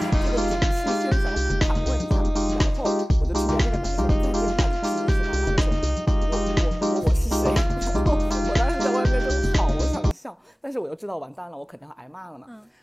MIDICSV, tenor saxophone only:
0, 0, Header, 1, 2, 480
1, 0, Start_track
1, 0, Key_signature, -4, "minor"
1, 0, Tempo, 495868
1, 121, Time_signature, 4, 2, 24, 8
1, 9787, End_track
2, 0, Start_track
2, 0, Title_t, "Tenor saxophone"
2, 0, Program_c, 0, 66
2, 121, Note_on_c, 0, 63, 99
2, 362, Note_on_c, 0, 65, 109
2, 376, Note_off_c, 0, 63, 0
2, 1081, Note_on_c, 0, 67, 118
2, 1096, Note_off_c, 0, 65, 0
2, 1562, Note_on_c, 0, 63, 99
2, 1576, Note_off_c, 0, 67, 0
2, 2036, Note_off_c, 0, 63, 0
2, 2042, Note_on_c, 0, 63, 99
2, 2962, Note_off_c, 0, 63, 0
2, 3480, Note_on_c, 0, 65, 97
2, 3927, Note_off_c, 0, 65, 0
2, 3961, Note_on_c, 0, 63, 98
2, 4201, Note_on_c, 0, 65, 112
2, 4215, Note_off_c, 0, 63, 0
2, 4921, Note_on_c, 0, 67, 116
2, 4936, Note_off_c, 0, 65, 0
2, 5401, Note_on_c, 0, 63, 102
2, 5416, Note_off_c, 0, 67, 0
2, 5875, Note_off_c, 0, 63, 0
2, 5881, Note_on_c, 0, 63, 100
2, 6802, Note_off_c, 0, 63, 0
2, 7321, Note_on_c, 0, 65, 99
2, 7800, Note_on_c, 0, 63, 103
2, 7814, Note_off_c, 0, 65, 0
2, 8040, Note_on_c, 0, 65, 108
2, 8054, Note_off_c, 0, 63, 0
2, 8759, Note_on_c, 0, 67, 121
2, 8773, Note_off_c, 0, 65, 0
2, 9239, Note_on_c, 0, 63, 99
2, 9254, Note_off_c, 0, 67, 0
2, 9713, Note_off_c, 0, 63, 0
2, 9719, Note_on_c, 0, 63, 102
2, 9787, Note_off_c, 0, 63, 0
2, 9787, End_track
0, 0, End_of_file